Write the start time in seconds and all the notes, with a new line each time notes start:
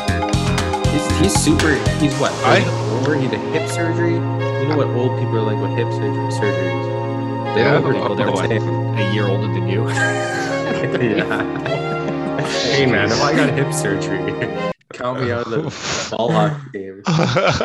Already playing: G#3 F5 D#6
0.06 F2 D#4 G4 G#4 C5, closed hi-hat
0.22 high woodblock
0.33 F1, open hi-hat
0.47 F1, clap, closed hi-hat
0.58 F2, clap, closed hi-hat
0.73 closed hi-hat, high woodblock
0.83 F1 D#4 G4 G#4 C5, open hi-hat
0.99 closed hi-hat
1.09 F2, closed hi-hat
1.23 muted slap bass stroke, closed hi-hat
1.35 F1, open hi-hat, high woodblock
1.48 F1 D#4 G4 G#4 C5
1.60 F2, clap, closed hi-hat
1.75 closed hi-hat
1.86 F1 D#5, open hi-hat
2.00 D#5, closed hi-hat
2.10 A#2 C#4 F4 G#4 C5 A#5, crash, downlifter
2.36 C#5
3.52 F5
4.39 C#5
4.54 C#5
6.17 A#2 C#4 F4 G#4 C5
6.43 C#5
7.45 G#4
7.59 G#4
8.98 C#5
9.99 D#5
10.13 D#5
10.24 D#3 C#4 F4 G4 A#4 D#5
10.50 C#5
11.66 F5
12.53 C#5
12.67 C#5
14.31 F3 G#3 D#4 G4 G#4 C5
14.57 C5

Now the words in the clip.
He's he's super. He's what? I- He had a hip surgery. We know what old people are like with hip surgery surgeries. They Yeah, don't but- really but they're what? a year older than you Yeah. hey man, if I got hip surgery, count me out of the ball hockey game.